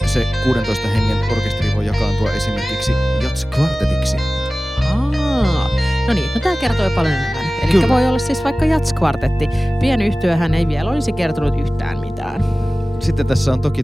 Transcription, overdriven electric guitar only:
0.04 0.33 D5 medium
0.34 0.64 C5 medium
0.64 0.94 A#4 medium
0.96 1.19 A#4 medium
1.23 1.29 B4 medium
1.30 1.62 C5 medium
1.62 1.70 D5 medium
1.94 2.26 A#4 medium
2.26 2.55 C5 medium
2.58 3.21 C5 medium
3.21 3.29 D5 medium
3.53 4.18 D#5 loud
4.18 4.49 C5 medium
4.51 4.81 D5 medium
4.82 4.90 D#5 medium
5.14 5.44 D#5 medium
5.45 5.76 C5 medium
5.78 6.05 A#4 medium
6.10 6.37 D5 medium
6.43 6.63 C5 medium
6.65 6.70 A4 medium
6.71 7.03 A#4 medium
7.04 7.34 G4 medium
7.34 7.65 A#4 medium
7.66 8.88 A#4 medium

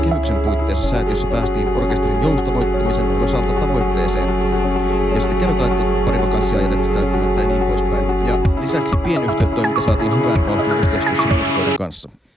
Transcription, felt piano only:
0.00 0.83 C#4 medium
0.00 0.59 E4 medium
0.00 0.35 G#4 medium
0.11 0.23 E5 medium
0.23 0.30 C#5 medium
0.35 0.42 G#4 medium
0.47 0.59 E5 medium
0.59 0.70 E4 medium
0.71 0.83 E4 medium
0.83 0.94 C#4 medium
0.95 1.06 F#4 medium
1.07 1.17 G#4 medium
1.19 1.30 G#4 medium
1.30 1.37 C#4 medium
1.43 1.54 F#4 medium
1.54 1.66 G#4 medium
1.67 1.78 F#4 medium
1.78 1.90 C#4 medium
1.90 2.02 F#4 medium
2.02 2.13 G#4 medium
2.14 2.26 G#4 medium
2.26 2.33 C#4 medium
2.38 2.49 F#4 medium
2.50 2.61 G#4 medium
2.62 2.73 F#4 medium
2.74 2.85 C#4 medium
2.86 2.97 F#4 medium
2.98 3.08 G#4 medium
3.10 3.21 G#4 medium
3.22 3.28 C#4 medium
3.33 3.45 F#4 medium
3.45 3.56 G#4 medium
3.56 3.68 F#4 medium
3.69 3.80 C#4 medium
3.81 3.92 F#4 medium
3.93 4.03 G#4 medium
4.05 4.16 G#4 medium
4.16 4.23 C#4 medium
4.28 4.40 F#4 medium
4.40 4.52 G#4 medium
4.52 4.64 F#4 medium
4.64 4.76 C#4 medium
4.76 4.87 F#4 medium
4.88 4.98 G#4 medium
5.00 5.11 G#4 medium
5.12 5.19 C#4 medium
5.24 5.35 F#4 medium
5.36 5.47 G#4 medium
5.47 5.59 F#4 medium
5.59 5.71 C#4 medium
5.71 5.83 F#4 medium
5.83 5.93 G#4 medium
5.95 6.06 G#4 medium
6.07 6.14 C#4 medium
6.19 6.30 F#4 medium
6.31 6.42 G#4 medium
6.42 6.54 F#4 medium
6.55 6.66 C#4 medium
6.66 6.78 F#4 medium
6.78 6.88 G#4 medium
6.90 7.02 G#4 medium
7.02 7.09 C#4 medium
7.14 7.25 F#4 medium
7.25 7.37 G#4 medium
7.37 7.49 F#4 medium
7.50 7.61 C#4 medium
7.61 7.73 F#4 medium
7.73 7.83 G#4 medium
7.85 7.97 G#4 medium
7.97 8.04 C#4 medium
8.09 8.21 F#4 medium
8.21 8.33 G#4 medium
8.33 8.44 F#4 medium
8.45 8.56 C#4 medium
8.57 8.68 E4 medium
8.69 8.79 G#4 medium
8.81 8.92 G#4 medium
8.92 8.99 C#4 medium
9.04 9.16 E4 medium
9.16 9.28 G#4 medium
9.28 9.40 E4 medium
9.40 9.52 C#4 medium
9.52 9.64 E4 medium
9.64 9.74 G#4 medium
9.76 9.87 G#4 medium
9.87 9.95 C#4 medium
9.99 10.11 E4 medium
10.11 10.23 G#4 medium
10.23 10.35 E4 medium
10.35 10.47 C#4 medium
10.47 10.59 E4 medium
10.59 10.69 G#4 medium
10.71 10.82 G#4 medium
10.83 10.90 C#4 medium
10.95 11.06 E4 medium
11.06 11.18 G#4 medium
11.18 11.30 E4 medium
11.30 11.42 C#4 medium
11.42 11.54 E4 medium
11.55 11.65 G#4 medium
11.66 11.76 G#4 medium

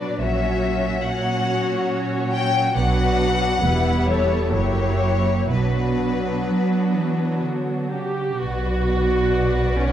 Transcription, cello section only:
0.00 0.14 B2 soft
0.19 2.73 A#2 soft
2.77 3.58 B2 medium
3.62 4.52 E2 medium
4.52 5.49 F#2 medium
5.48 6.35 B2 soft
6.46 6.91 F#3 soft
6.94 7.43 E3 soft
7.42 7.92 D3 soft
7.92 8.40 C#3 soft
8.40 9.92 B2 medium

